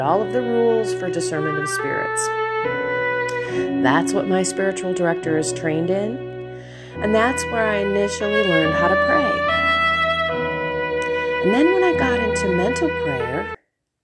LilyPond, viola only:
\new Staff \with { instrumentName = "Viola" } { \time 4/4 \key b \minor \tempo 4 = 71 fis'4. g'8 a'4 b'4 | fis'2.~ fis'8 r8 | b'4. cis''8 d''4 e''4 | b'2.~ b'8 a'8 | }